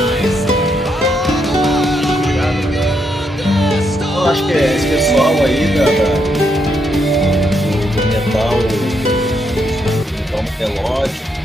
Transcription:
Already playing: B4
0.20 G2 A4
0.49 B4
0.72 muted nylon-string guitar stroke
1.01 C5
1.27 D2 D3 D4 E4
1.54 F#4
1.81 muted nylon-string guitar stroke
2.09 F#4
2.35 D2
2.63 D4
2.91 muted nylon-string guitar stroke
3.44 G2 D4
3.71 A4
4.00 D3
4.25 G4
4.54 E4
4.82 D4
5.07 B3
5.60 G2
5.86 A4
6.12 D3
6.39 G4
6.66 E4
6.93 D4
7.21 F#2
7.48 G2
7.73 A2
7.97 B4
8.26 A3
8.52 A4
8.81 C4
9.05 B4
9.57 A4
9.85 A2 A4

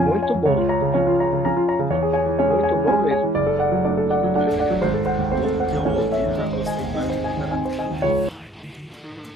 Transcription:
0.00 F3 C#4 G#5
0.11 F4
0.22 C#5 G#5
0.34 F2
0.45 C#2 C#5
0.58 F4
0.69 C#5 A#5
0.81 C#3
0.94 F3 C#4 C#5
1.07 F4
1.20 C#5 A#5
1.33 C#3
1.44 F3 C#4 A#5
1.56 F4
1.68 C#5 A#5
1.79 C#3
1.90 E2 C#5
2.02 G#4
2.13 C#5 G#5
2.26 E3
2.39 G#3 C#4 C#5
2.50 G#4
2.63 C#5 G#5
2.75 E3
2.87 G#3 C#4 G#5
2.99 G#4
3.11 C#5 G#5
3.23 E3
3.35 F#1 D5
3.47 A4
3.59 D5 F#5
3.72 F#3
3.85 A3 D4 D5
3.97 A4
4.10 D5 F#5
4.23 F#3
4.35 A3 D4 F#5
4.47 A4
4.59 D5 F#5
4.70 F#3
4.82 G#1 C5
4.94 A4
5.06 C5 F#5
5.18 D#2
5.32 A3 C4 C5
5.45 A4
5.60 C5 F#5
5.72 D#2
5.85 A1 A3 C#4 C#5
5.98 A4
6.12 C#5 E5
6.25 E2
6.39 G#1 D#5
6.53 C5
6.66 D#5 G#5
6.81 D#2
6.95 C4 D#4 D#5
7.10 C5
7.24 D#5 G#5
7.37 D#2
7.51 C4 D#4 G#5
7.65 C5
7.78 D#5 G#5
7.91 D#2
8.02 C#1 C#2 C#5

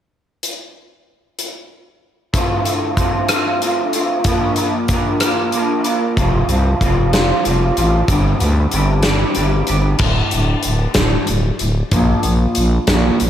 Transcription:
0.43 closed hi-hat
1.39 closed hi-hat
2.33 D2 A2 D3 A3 C4 F4, kick, closed hi-hat
2.65 D3 A3 C4 F4, closed hi-hat
2.97 D3 A3 C4, kick, closed hi-hat
3.01 F4
3.29 D3 A3 C4 F4, cross-stick, closed hi-hat
3.61 D3 A3 C4 F4, closed hi-hat
3.93 D3 A3 C4 F4, closed hi-hat
4.24 A#2 F3 A#3 D4 F4, kick, closed hi-hat
4.28 A#4
4.56 D4 F4 A#4, closed hi-hat
4.61 A#3
4.88 A#3 D4 F4, kick, closed hi-hat
4.93 A#4
5.20 A#3 D4 F4 A#4, cross-stick, closed hi-hat
5.52 A#3 D4 F4 A#4, closed hi-hat
5.84 A#3 D4 F4 A#4, closed hi-hat
6.17 F1 F2 C3 F3 G3 C4 F4, kick, closed hi-hat
6.49 C2 F3 G3 C4 F4, closed hi-hat
6.81 F1 F3 G3 C4 F4, kick, closed hi-hat
7.13 F3 G3 C4 F4, snare, closed hi-hat
7.45 F1 F3 G3 C4 F4, closed hi-hat
7.77 A1 F3 G3 C4 F4, closed hi-hat
8.08 G1 G2 D3 G3 C4 D4 G4, kick, closed hi-hat
8.40 D2 G3 C4 D4 G4, closed hi-hat
8.71 G1 G3 C4 D4 G4, closed hi-hat
9.03 G3 C4 D4 G4, snare, closed hi-hat
9.35 G1 G3 C4 D4 G4, closed hi-hat
9.67 G1 G3 C4 D4 G4, closed hi-hat
9.99 D1 D2 A2 D3, kick, crash
10.31 D1, closed hi-hat
10.63 D1, closed hi-hat
10.94 D1 D2 A2, kick, snare, closed hi-hat
10.98 D3
11.27 D1 D2 A2, closed hi-hat
11.59 D1 D2 A2, closed hi-hat
11.91 A#1 A#2 F3 A#3, kick, closed hi-hat
12.23 A#1, closed hi-hat
12.55 A#1, closed hi-hat
12.87 A#1 A#2 F3 A#3, kick, snare, closed hi-hat
13.20 A#1 A#2 F3, closed hi-hat

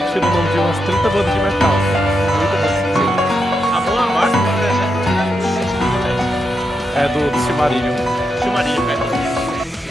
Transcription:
Already playing: B1 D4 B4 F#5 B5
0.00 D5
0.12 D4 B4
0.22 G1 G2 B5
0.34 D5
0.46 B4
0.57 D4 G5
0.68 D5
0.81 B4
0.93 B5
1.04 D5
1.15 B4
1.27 D4 G5
1.38 D5
1.49 D4 B4
1.60 G1 G2 B5
1.72 D5
1.83 B4
1.95 D4 F5
2.06 D5
2.17 B4
2.28 B5
2.40 D5
2.51 B4
2.63 D4 F5
2.74 D5
2.85 D4 B4
2.94 F#1 F#2 C#6
3.08 F#5
3.18 C#5
3.29 A#3 A#5
3.41 F#5
3.52 C#5
3.63 C#6
3.76 F#5
3.87 C#5
3.99 A#3 A#5
4.10 F#5
4.22 A#3 C#5
4.33 G1 G2 B5
4.46 E5
4.58 B4
4.70 B3 B5
4.82 E5
4.94 B4
5.06 F#2 A#5
5.19 E5
5.31 A#4
5.44 A#3 G5
5.56 E5
5.68 A#4
5.80 B1 B2 B5
5.93 D5
6.06 B4
6.19 B3 F#5
6.32 D5
6.45 B4
6.57 B5
6.70 D5
6.83 B4
6.96 B3 F#5
7.08 D5
7.21 B3 B4
7.33 B2 B5
7.45 D5
7.57 B4
7.70 B3 F#5
7.82 D5
7.95 B4
8.06 B5
8.19 D5
8.30 B4
8.42 B3 F#5
8.54 D5
8.66 B3 B4
8.77 A#2 C#6
8.89 E5
9.01 C#5
9.13 C#4 F#5
9.25 E5
9.37 C#5
9.48 C#6
9.60 E5

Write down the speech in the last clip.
tira o nome de umas 30 bandas de metal, cara. E muita banda se inspirou. Amor Amargo, por exemplo, tiraram do Senhor dos Anéis. É do, do Silmarillion. Silmarillion, perdão.